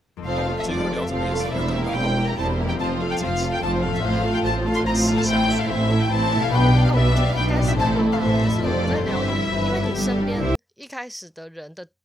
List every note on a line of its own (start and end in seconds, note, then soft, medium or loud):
0.17 1.54 F2 soft
0.17 1.39 C4 soft
0.17 1.51 A4 soft
0.22 0.63 F1 soft
0.22 1.48 C5 soft
0.27 0.64 F2 soft
0.27 0.46 F3 soft
0.27 0.46 C4 soft
0.27 0.45 A4 soft
0.27 0.46 C5 soft
0.27 0.56 F5 medium
0.46 0.69 A3 soft
0.46 0.68 F4 soft
0.46 0.68 A4 soft
0.59 0.63 E5 soft
0.68 1.06 F1 soft
0.68 1.06 F2 soft
0.68 0.89 F3 soft
0.68 0.89 C4 soft
0.68 0.88 A4 soft
0.68 0.89 C5 soft
0.68 1.00 D5 soft
0.89 1.11 A3 soft
0.89 1.11 F4 soft
0.89 1.10 A4 soft
1.00 1.11 E5 soft
1.10 1.48 F1 soft
1.10 1.48 F2 soft
1.10 1.31 F3 soft
1.10 1.30 C4 soft
1.10 1.31 A4 soft
1.10 1.31 C5 soft
1.10 1.42 F5 medium
1.31 1.53 A3 soft
1.31 1.54 F4 soft
1.31 1.54 A4 soft
1.36 2.72 E2 soft
1.40 2.66 C4 soft
1.40 1.53 D5 soft
1.45 2.77 A#4 soft
1.49 1.73 G3 soft
1.49 1.72 C4 soft
1.49 2.75 C5 soft
1.49 1.84 E5 soft
1.53 1.91 E1 soft
1.53 1.91 E2 soft
1.53 1.73 E4 soft
1.53 1.74 C5 soft
1.74 1.95 A#3 soft
1.74 1.95 E4 soft
1.74 1.95 G4 soft
1.74 1.96 A#4 soft
1.85 1.95 F5 medium
1.95 2.33 E1 soft
1.95 2.33 E2 soft
1.95 2.16 G3 soft
1.95 2.16 C4 soft
1.95 2.17 E4 soft
1.95 2.17 C5 soft
1.95 2.27 G5 medium
2.17 2.38 A#3 soft
2.17 2.38 E4 soft
2.17 2.38 G4 soft
2.17 2.38 A#4 soft
2.28 2.38 A#5 soft
2.37 2.75 E1 soft
2.37 2.75 E2 soft
2.37 2.57 G3 soft
2.37 2.57 C4 soft
2.37 2.57 E4 soft
2.37 2.57 C5 soft
2.37 2.46 A5 medium
2.59 3.97 F2 soft
2.59 2.80 A#3 soft
2.59 2.80 E4 soft
2.59 2.80 G4 soft
2.59 2.80 A#4 soft
2.67 3.89 C4 soft
2.67 2.73 G5 soft
2.71 3.93 A4 soft
2.76 3.16 F1 soft
2.76 2.99 C4 soft
2.76 2.99 F4 soft
2.76 3.98 C5 soft
2.80 3.17 F2 soft
2.80 2.99 F3 soft
2.80 2.99 C5 soft
2.80 2.88 A5 medium
3.00 3.21 A3 soft
3.00 3.21 F4 soft
3.00 3.21 A4 soft
3.00 3.21 F5 soft
3.11 3.15 G5 medium
3.21 3.58 F1 soft
3.21 3.58 F2 soft
3.21 3.42 F3 soft
3.21 3.42 C4 soft
3.21 3.42 F4 soft
3.21 3.42 C5 soft
3.21 3.52 F5 medium
3.42 3.63 A3 soft
3.42 3.63 F4 soft
3.42 3.63 A4 soft
3.42 3.63 F5 soft
3.52 3.62 G5 medium
3.62 3.99 F1 soft
3.62 3.99 F2 soft
3.62 3.82 F3 soft
3.62 3.82 C4 soft
3.62 3.82 F4 soft
3.62 3.82 C5 soft
3.62 3.70 A5 medium
3.82 5.10 A2 soft
3.82 4.03 A3 soft
3.82 4.03 F4 soft
3.82 4.03 A4 soft
3.82 4.03 F5 soft
3.90 6.48 C4 soft
3.90 4.04 E5 medium
3.94 5.19 A4 soft
3.99 4.23 F4 soft
3.99 5.23 C5 soft
3.99 4.22 C5 soft
3.99 4.34 F5 medium
4.03 4.40 A1 medium
4.03 4.40 A2 soft
4.03 4.23 F3 soft
4.03 4.23 C4 soft
4.24 4.45 A3 soft
4.24 4.45 F4 soft
4.24 4.45 A4 soft
4.24 4.45 F5 soft
4.34 4.38 G5 medium
4.43 4.82 A1 medium
4.43 4.82 A2 soft
4.43 4.66 F3 soft
4.43 4.66 C4 soft
4.43 4.65 F4 soft
4.43 4.65 C5 soft
4.43 4.53 A5 medium
4.65 4.87 A3 soft
4.65 4.87 F4 soft
4.65 4.86 A4 soft
4.65 4.86 F5 soft
4.75 4.80 C6 medium
4.86 5.24 A1 medium
4.86 5.23 A2 soft
4.86 5.06 F3 soft
4.86 5.06 C4 soft
4.86 5.06 F4 soft
4.86 5.06 C5 soft
4.86 4.94 A#5 medium
5.06 5.29 A3 soft
5.06 5.29 F4 soft
5.06 5.28 A4 soft
5.06 5.28 F5 soft
5.11 6.46 A2 soft
5.16 6.49 E4 soft
5.16 5.21 A5 medium
5.20 6.51 A4 soft
5.24 5.65 A1 medium
5.24 5.64 A2 medium
5.24 5.46 E4 soft
5.24 6.53 C5 soft
5.24 5.46 C5 soft
5.24 5.59 G5 medium
5.29 5.48 E3 soft
5.29 5.48 C4 soft
5.47 5.70 A3 soft
5.47 5.70 E4 soft
5.47 5.69 A4 soft
5.47 5.69 E5 soft
5.59 5.69 F5 soft
5.68 6.06 A1 medium
5.68 6.06 A2 medium
5.68 5.91 E3 soft
5.68 5.91 C4 soft
5.68 5.90 E4 soft
5.68 5.90 C5 soft
5.68 6.00 E5 medium
5.89 6.12 A3 soft
5.89 6.12 E4 soft
5.89 6.11 A4 soft
5.89 6.11 E5 soft
6.00 6.11 G5 medium
6.09 6.48 A1 medium
6.09 6.48 A2 medium
6.09 6.30 E4 soft
6.09 6.30 C5 soft
6.09 6.43 A5 medium
6.13 6.32 E3 soft
6.13 6.32 C4 medium
6.31 6.54 A3 soft
6.31 6.54 E4 soft
6.31 6.53 A4 soft
6.31 6.53 E5 soft
6.36 7.72 B2 soft
6.40 7.75 D4 soft
6.40 6.53 F5 medium
6.44 7.77 G4 soft
6.49 6.90 B1 medium
6.49 6.90 B2 medium
6.49 6.72 B4 medium
6.49 7.79 D5 soft
6.49 6.85 G5 medium
6.54 6.73 B3 medium
6.54 6.73 D4 soft
6.73 6.95 B3 soft
6.73 6.94 D4 soft
6.73 6.95 G4 soft
6.73 6.94 D5 soft
6.85 6.89 F5 medium
6.94 7.32 B1 medium
6.94 7.32 B2 medium
6.94 7.16 B3 soft
6.94 7.16 D4 soft
6.94 7.16 B4 soft
6.94 7.25 E5 medium
7.14 7.36 B3 soft
7.14 7.36 D4 soft
7.14 7.36 G4 soft
7.14 7.36 D5 soft
7.27 7.37 F5 medium
7.35 7.74 B1 medium
7.35 7.74 B2 medium
7.35 7.57 B3 soft
7.35 7.57 D4 medium
7.35 7.56 B4 soft
7.35 7.45 G5 medium
7.56 7.79 B3 soft
7.56 7.79 D4 soft
7.56 7.79 G4 soft
7.56 7.79 D5 soft
7.61 8.57 A2 soft
7.66 8.49 C4 soft
7.66 7.73 E5 medium
7.70 8.61 E4 soft
7.75 8.16 A2 medium
7.75 8.58 A4 soft
7.75 7.97 A4 medium
7.75 7.98 C5 medium
7.79 8.17 A1 medium
7.79 7.99 E3 medium
7.79 7.99 C4 medium
7.79 7.88 A5 medium
7.98 8.22 A3 soft
7.98 8.20 E4 soft
7.98 8.18 A4 soft
8.12 8.16 F5 medium
8.19 8.60 A1 medium
8.19 8.59 A2 medium
8.19 8.43 E3 soft
8.19 8.43 C4 soft
8.19 8.42 A4 soft
8.19 8.42 C5 soft
8.19 8.64 E5 medium
8.42 8.64 A3 soft
8.42 8.64 E4 soft
8.42 8.62 A4 soft
8.46 9.00 F2 soft
8.51 8.93 C4 soft
8.55 9.05 F4 soft
8.59 8.84 F3 soft
8.59 8.84 C4 soft
8.59 9.07 A4 soft
8.59 8.82 A4 soft
8.59 8.84 C5 soft
8.64 9.03 F1 medium
8.64 9.02 F2 medium
8.64 8.96 D5 medium
8.84 9.07 A3 soft
8.84 9.07 F4 soft
8.84 9.06 A4 soft
8.89 9.76 G2 soft
8.94 9.90 C4 soft
8.94 9.08 C5 soft
8.99 9.92 E4 soft
9.03 9.28 C4 soft
9.03 9.90 G4 soft
9.03 9.27 G4 soft
9.03 9.27 C5 soft
9.03 10.17 E5 medium
9.08 9.46 G1 soft
9.08 9.46 G2 soft
9.08 9.28 E3 soft
9.28 9.51 G3 soft
9.28 9.50 E4 soft
9.28 9.51 E4 soft
9.28 9.50 E5 soft
9.50 9.90 G1 soft
9.50 9.89 G2 soft
9.50 9.73 E3 soft
9.50 9.73 C4 soft
9.50 9.81 B4 soft
9.73 9.95 G3 soft
9.73 9.95 E4 soft
9.78 10.33 G2 soft
9.82 10.35 B3 soft
9.82 9.95 A4 soft
9.87 10.38 D4 soft
9.91 10.35 G1 soft
9.91 10.35 G2 soft
9.91 10.16 D3 soft
9.91 10.37 G3 medium
9.91 10.16 B3 soft
9.91 10.55 G4 soft
9.95 10.28 G4 soft
10.18 10.40 G3 soft
10.18 10.40 D4 soft
10.30 10.41 A4 soft
10.39 10.55 C2 soft
10.39 10.55 C3 soft
10.39 10.55 E4 medium
10.39 10.55 G4 soft
10.39 10.55 C5 soft
10.39 10.55 E5 soft